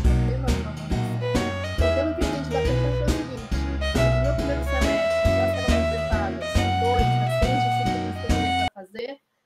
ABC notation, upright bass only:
X:1
M:4/4
L:1/8
Q:"Swing" 1/4=138
K:B
V:1 name="Upright bass" clef=bass
B,,,2 D,,2 A,,2 F,,2 | E,,2 D,,2 B,,,2 E,, z | C,,2 B,,,2 C,,2 E,,2 | F,,2 D,,2 E,,2 F,,2 |
B,,2 A,,2 F,,2 ^E,,2 |]